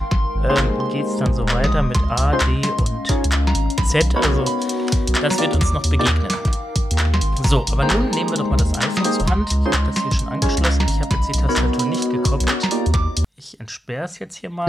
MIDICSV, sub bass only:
0, 0, Header, 1, 2, 480
1, 0, Start_track
1, 0, Tempo, 458015
1, 121, Time_signature, 4, 2, 24, 8
1, 13881, End_track
2, 0, Start_track
2, 0, Title_t, "Sub bass"
2, 0, Program_c, 0, 38
2, 120, Note_on_c, 0, 32, 95
2, 259, Note_off_c, 0, 32, 0
2, 361, Note_on_c, 0, 32, 87
2, 499, Note_off_c, 0, 32, 0
2, 600, Note_on_c, 0, 32, 93
2, 739, Note_off_c, 0, 32, 0
2, 1479, Note_on_c, 0, 27, 84
2, 1718, Note_on_c, 0, 36, 89
2, 1734, Note_off_c, 0, 27, 0
2, 1799, Note_on_c, 0, 27, 89
2, 1815, Note_off_c, 0, 36, 0
2, 1938, Note_off_c, 0, 27, 0
2, 2040, Note_on_c, 0, 37, 99
2, 2179, Note_off_c, 0, 37, 0
2, 2279, Note_on_c, 0, 37, 88
2, 2418, Note_off_c, 0, 37, 0
2, 2522, Note_on_c, 0, 37, 90
2, 2660, Note_off_c, 0, 37, 0
2, 3400, Note_on_c, 0, 37, 93
2, 3704, Note_off_c, 0, 37, 0
2, 3721, Note_on_c, 0, 32, 82
2, 3859, Note_off_c, 0, 32, 0
2, 3960, Note_on_c, 0, 35, 98
2, 4099, Note_off_c, 0, 35, 0
2, 4200, Note_on_c, 0, 35, 86
2, 4339, Note_off_c, 0, 35, 0
2, 4441, Note_on_c, 0, 35, 91
2, 4579, Note_off_c, 0, 35, 0
2, 5321, Note_on_c, 0, 35, 102
2, 5390, Note_off_c, 0, 35, 0
2, 5801, Note_on_c, 0, 39, 92
2, 5871, Note_off_c, 0, 39, 0
2, 5881, Note_on_c, 0, 39, 98
2, 6019, Note_off_c, 0, 39, 0
2, 6121, Note_on_c, 0, 39, 88
2, 6259, Note_off_c, 0, 39, 0
2, 6361, Note_on_c, 0, 39, 94
2, 6499, Note_off_c, 0, 39, 0
2, 7240, Note_on_c, 0, 39, 92
2, 7544, Note_off_c, 0, 39, 0
2, 7561, Note_on_c, 0, 32, 81
2, 7699, Note_off_c, 0, 32, 0
2, 7800, Note_on_c, 0, 32, 98
2, 7939, Note_off_c, 0, 32, 0
2, 8040, Note_on_c, 0, 32, 89
2, 8179, Note_off_c, 0, 32, 0
2, 8281, Note_on_c, 0, 32, 94
2, 8419, Note_off_c, 0, 32, 0
2, 8919, Note_on_c, 0, 36, 85
2, 9000, Note_on_c, 0, 39, 89
2, 9016, Note_off_c, 0, 36, 0
2, 9139, Note_off_c, 0, 39, 0
2, 9639, Note_on_c, 0, 27, 86
2, 9710, Note_off_c, 0, 27, 0
2, 9720, Note_on_c, 0, 37, 96
2, 9859, Note_off_c, 0, 37, 0
2, 9960, Note_on_c, 0, 37, 87
2, 10099, Note_off_c, 0, 37, 0
2, 10199, Note_on_c, 0, 37, 91
2, 10338, Note_off_c, 0, 37, 0
2, 11080, Note_on_c, 0, 37, 94
2, 11384, Note_off_c, 0, 37, 0
2, 11399, Note_on_c, 0, 32, 82
2, 11538, Note_off_c, 0, 32, 0
2, 11641, Note_on_c, 0, 35, 101
2, 11779, Note_off_c, 0, 35, 0
2, 11881, Note_on_c, 0, 35, 90
2, 12019, Note_off_c, 0, 35, 0
2, 12120, Note_on_c, 0, 35, 93
2, 12259, Note_off_c, 0, 35, 0
2, 12998, Note_on_c, 0, 35, 103
2, 13069, Note_off_c, 0, 35, 0
2, 13477, Note_on_c, 0, 39, 97
2, 13549, Note_off_c, 0, 39, 0
2, 13559, Note_on_c, 0, 39, 98
2, 13698, Note_off_c, 0, 39, 0
2, 13800, Note_on_c, 0, 39, 88
2, 13881, Note_off_c, 0, 39, 0
2, 13881, End_track
0, 0, End_of_file